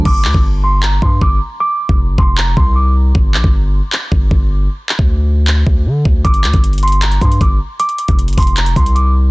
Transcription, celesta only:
X:1
M:4/4
L:1/8
Q:1/4=155
K:Gm
V:1 name="Celesta"
d'2 z c' b c' d' z | d'2 z c' b c' d' z | z8 | z8 |
d'2 z c' b c' d' z | d'2 z c' b c' d' z |]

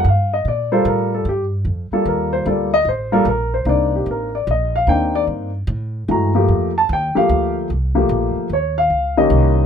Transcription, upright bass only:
X:1
M:3/4
L:1/8
Q:"Swing" 1/4=149
K:Gm
V:1 name="Upright bass" clef=bass
G,,2 B,,2 A,,2 | G,,2 F,, z E,,2 | D,,2 A,,,2 B,,,2 | C,,2 A,,,2 B,,,2 |
E,,2 G,,2 A,,2 | G,,2 F,,2 E,, z | D,,2 C,,2 B,,, z | E,,2 _D,,2 C,,2 |]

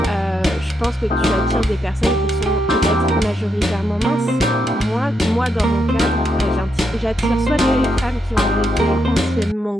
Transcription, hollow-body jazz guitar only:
X:1
M:4/4
L:1/8
Q:"Swing" 1/4=151
K:F
V:1 name="Hollow-body jazz guitar"
z8 | z2 G2 G2 G B | z4 [B,B] [Cc]2 z | z4 [B,B] [Cc]2 z |
z4 [B,B] [Cc]2 z | z4 [B,B] [Cc]2 z |]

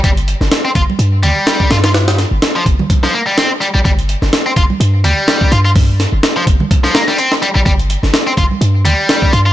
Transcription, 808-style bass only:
X:1
M:4/4
L:1/16
Q:"Swing 16ths" 1/4=126
K:Gm
V:1 name="808-style bass" clef=bass
G,,,3 G,,, z2 G,,, z G,,2 D,, z3 G,,2- | G,,3 G,,, z2 G,,, z8 B,,, | G,,,3 G,,, z2 G,,, z G,,2 D,, z3 G,,2- | G,,3 G,,, z2 G,,, z8 B,,, |
G,,,3 G,,, z2 G,,, z G,,2 D,, z3 G,,2 |]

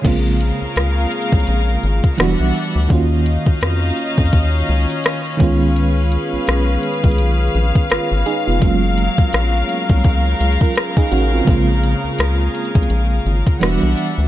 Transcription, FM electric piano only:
X:1
M:4/4
L:1/16
Q:"Swing 16ths" 1/4=84
K:Bbm
V:1 name="FM electric piano"
z16 | z16 | z12 [F_c]2 [EA] [_CF]- | [_CF] z8 z2 [FB]2 [EA] [DG] [=CF]- |
[CF] z12 z3 |]
V:2 name="FM electric piano"
[D,A,B,CF]12 [=E,^F,=G,=B,=D^F]4 | [E,B,DFG]12- [E,B,DFG]2 [E,A,_CDF]2- | [E,A,_CDF]12- [E,A,CDF]2 z2 | [G,A,B,DF]16 |
[D,A,B,CF]12 [=E,=G,=B,=D^F]4 |]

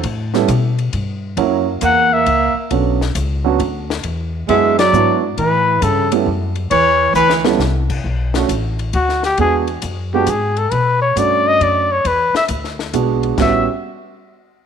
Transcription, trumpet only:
X:1
M:3/4
L:1/8
Q:"Swing" 1/4=135
K:Bm
V:1 name="Trumpet"
z6 | z2 f e2 z | z6 | z2 e d2 z |
B2 A z3 | c2 B z3 | z4 F G | ^G z2 =G ^G A |
B c d ^d =d c | B e z4 | e z4 z |]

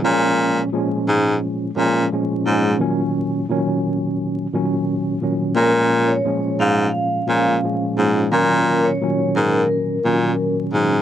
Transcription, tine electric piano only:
X:1
M:4/4
L:1/8
Q:"Swing 16ths" 1/4=87
K:Bbm
V:1 name="Tine electric piano" clef=bass
[B,,F,A,D]2 [B,,F,A,D]3 [B,,F,A,D] [B,,F,A,D] [B,,F,A,D] | [B,,E,G,D]2 [B,,E,G,D]3 [B,,E,G,D]2 [B,,E,G,D] | [B,,F,A,D]2 [B,,F,A,D]3 [B,,F,A,D] [B,,F,A,D] [B,,F,A,D] | [B,,E,G,D]2 [B,,E,G,D]3 [B,,E,G,D]2 [B,,E,G,D] |]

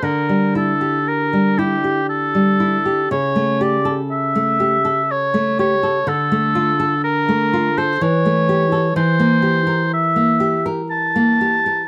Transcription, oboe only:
X:1
M:3/4
L:1/16
Q:1/4=60
K:Aphr
V:1 name="Oboe"
B2 A2 B2 G2 A4 | ^c2 d z e4 c2 c2 | A4 B3 c ^c4 | [K:Cmix] c4 e3 z a4 |]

